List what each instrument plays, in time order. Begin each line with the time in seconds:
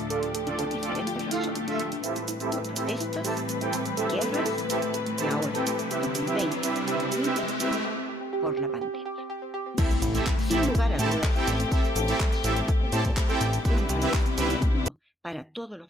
Already playing: string section D2 A2 F3 D4
0.10 supersaw synth F4 A4 D5, string section G4, synth pluck A4, closed hi-hat
0.23 synth pluck D4, closed hi-hat
0.35 synth pluck A4, closed hi-hat
0.47 synth pluck D4, supersaw synth F4 A4 D5, closed hi-hat
0.59 synth pluck A4, closed hi-hat
0.71 synth pluck D4, closed hi-hat
0.83 synth pluck D4, supersaw synth F4 A4 D5, closed hi-hat
0.95 synth pluck D4, closed hi-hat
1.07 synth pluck F4, closed hi-hat, swell
1.19 synth pluck D4, closed hi-hat
1.31 synth pluck E4, supersaw synth F4 A4 F5, closed hi-hat
1.44 synth pluck D4, closed hi-hat
1.55 synth pluck D4, closed hi-hat
1.68 synth pluck D4, supersaw synth F4 A4 E5, closed hi-hat
1.80 synth pluck D4, closed hi-hat
1.92 synth pluck D4, closed hi-hat
2.04 string section A2 E3 G3 C4 B4, supersaw synth C4 E4 G4 A4 E5, synth pluck E4, closed hi-hat, riser, shaker
2.16 synth pluck A3, closed hi-hat, shaker
2.28 synth pluck E4, open hi-hat, shaker
2.40 synth pluck A3, supersaw synth C4 E4 G4 A4 E5, closed hi-hat, shaker
2.52 synth pluck E4, closed hi-hat, shaker
2.65 synth pluck A3, closed hi-hat, shaker
2.76 synth pluck A3, supersaw synth C4 E4 G4 A4 E5, open hi-hat, shaker
2.89 synth pluck A3, closed hi-hat, shaker
3.00 synth pluck E4, closed hi-hat, shaker
3.13 synth pluck A3, closed hi-hat
3.25 supersaw synth C4 E4 G4 A4 A5, synth pluck G4, open hi-hat, shaker
3.37 synth pluck A3, closed hi-hat, shaker
3.49 synth pluck A3, closed hi-hat, shaker
3.61 supersaw synth C4 E4 G4 A4 G5, synth pluck E4, closed hi-hat, shaker
3.73 synth pluck A3, open hi-hat, shaker
3.85 synth pluck A3, closed hi-hat, shaker
3.97 supersaw synth C4 E4 G4 A4 E5, synth pluck A4, closed hi-hat, shaker
4.10 synth pluck A3, closed hi-hat, shaker
4.21 synth pluck A4, open hi-hat, shaker
4.34 synth pluck A3, supersaw synth C4 E4 G4 A4 E5, closed hi-hat, shaker
4.46 synth pluck A4, closed hi-hat, shaker
4.58 synth pluck A3, closed hi-hat, shaker
4.70 synth pluck A3, supersaw synth C4 E4 G4 A4 E5, open hi-hat, shaker
4.82 synth pluck A3, closed hi-hat, shaker
4.94 synth pluck A4, closed hi-hat, shaker
5.06 synth pluck A3, closed hi-hat
5.18 supersaw synth C4 E4 G4 A4 A5, synth pluck C5, open hi-hat, shaker
5.31 synth pluck A3, closed hi-hat, shaker
5.42 synth pluck A3, closed hi-hat, shaker
5.55 supersaw synth C4 E4 G4 A4 G5, synth pluck A4, closed hi-hat, shaker
5.67 synth pluck A3, open hi-hat, shaker
5.79 synth pluck A3, closed hi-hat, shaker
5.91 string section C3 D4 E4, supersaw synth C4 E4 G4 B4 E5, synth pluck G4, closed hi-hat, shaker
6.03 synth pluck C4, closed hi-hat, shaker
6.15 synth pluck G4, open hi-hat, shaker
6.27 synth pluck C4, supersaw synth C4 E4 G4 B4 E5, closed hi-hat, shaker
6.39 synth pluck G4, closed hi-hat, shaker
6.52 synth pluck C4, closed hi-hat, shaker
6.63 supersaw synth C4 E4 G4 B4 E5, synth pluck C4, open hi-hat, shaker
6.76 synth pluck C4, closed hi-hat, shaker
6.88 supersaw synth C4 E4 G4 B4 E5, synth pluck G4, closed hi-hat, shaker
7.00 synth pluck C4, closed hi-hat
7.12 synth pluck G4, open hi-hat, shaker
7.24 supersaw synth C4 E4 G4 B4 E5, synth pluck C4, closed hi-hat, shaker
7.36 synth pluck G4, closed hi-hat, shaker
7.48 synth pluck C4, closed hi-hat, shaker
7.60 supersaw synth C4 E4 G4 B4 E5, synth pluck C4, open hi-hat, shaker
7.73 synth pluck C4, closed hi-hat, shaker
7.84 synth pluck G4
7.97 synth pluck C4
8.09 synth pluck G4
8.21 synth pluck C4
8.33 synth pluck G4
8.45 synth pluck C4
8.57 synth pluck G4
8.69 synth pluck C4
8.81 synth pluck G4
8.94 synth pluck C4
9.05 synth pluck G4
9.18 synth pluck C4
9.30 synth pluck G4
9.42 synth pluck C4
9.54 synth pluck G4
9.66 synth pluck C4
9.78 string section A3 C4 G4, supersaw synth C4 E4 G4 A4 E5, synth pluck E4, kick, closed hi-hat, crash, impact, shaker
9.90 synth pluck A3, shaker
10.02 analog synth bass A1, synth pluck E4, open hi-hat, shaker
10.15 synth pluck A3, supersaw synth C4 E4 G4 A4 E5, closed hi-hat, shaker
10.26 synth pluck E4, kick, clap, closed hi-hat, shaker
10.39 synth pluck A3, closed hi-hat, shaker
10.51 analog synth bass A1, synth pluck A3, supersaw synth C4 E4 G4 A4 E5, open hi-hat, shaker
10.63 synth pluck A3, closed hi-hat, shaker
10.75 synth pluck E4, kick, closed hi-hat, shaker
10.87 synth pluck A3
10.99 analog synth bass A2, supersaw synth C4 E4 G4 A4 A5, synth pluck G4, open hi-hat, shaker
11.11 synth pluck A3, closed hi-hat, shaker
11.23 synth pluck A3, kick, clap, closed hi-hat, shaker
11.36 supersaw synth C4 E4 G4 A4 G5, synth pluck E4, shaker
11.47 analog synth bass A1, synth pluck A3, open hi-hat, shaker
11.60 synth pluck A3, closed hi-hat, shaker
11.72 supersaw synth C4 E4 G4 A4 E5, synth pluck A4, kick, closed hi-hat, shaker
11.84 synth pluck A3, shaker
11.96 analog synth bass A1, synth pluck A4, open hi-hat, shaker
12.08 synth pluck A3, supersaw synth C4 E4 G4 A4 E5, closed hi-hat, shaker
12.20 synth pluck A4, kick, clap, closed hi-hat, shaker
12.32 synth pluck A3, closed hi-hat, shaker
12.44 analog synth bass A1, synth pluck A3, supersaw synth C4 E4 G4 A4 E5, open hi-hat, shaker
12.56 synth pluck A3, closed hi-hat, shaker
12.68 synth pluck A4, kick, closed hi-hat, shaker
12.81 synth pluck A3
12.92 analog synth bass A2, supersaw synth C4 E4 G4 A4 A5, synth pluck C5, open hi-hat, shaker
13.05 synth pluck A3, kick, closed hi-hat, shaker
13.17 synth pluck A3, kick, clap, closed hi-hat, shaker
13.29 supersaw synth C4 E4 G4 A4 G5, synth pluck A4, shaker
13.41 analog synth bass A1, synth pluck A3, open hi-hat, shaker
13.53 synth pluck A3, closed hi-hat, shaker
13.65 string section C3 G3 B3 D4 E4, supersaw synth C4 E4 G4 B4 E5, synth pluck G4, kick, closed hi-hat, shaker
13.78 synth pluck C4, shaker
13.89 analog synth bass C2, synth pluck G4, open hi-hat, shaker
14.02 supersaw synth C4 E4 G4 B4 E5, synth pluck C4, closed hi-hat, shaker
14.13 synth pluck G4, kick, clap, closed hi-hat, shaker
14.26 synth pluck C4, closed hi-hat, shaker
14.38 analog synth bass C2, supersaw synth C4 E4 G4 B4 E5, synth pluck C4, open hi-hat, shaker
14.50 synth pluck C4, closed hi-hat, shaker
14.62 synth pluck G4, kick, closed hi-hat, shaker
14.74 synth pluck C4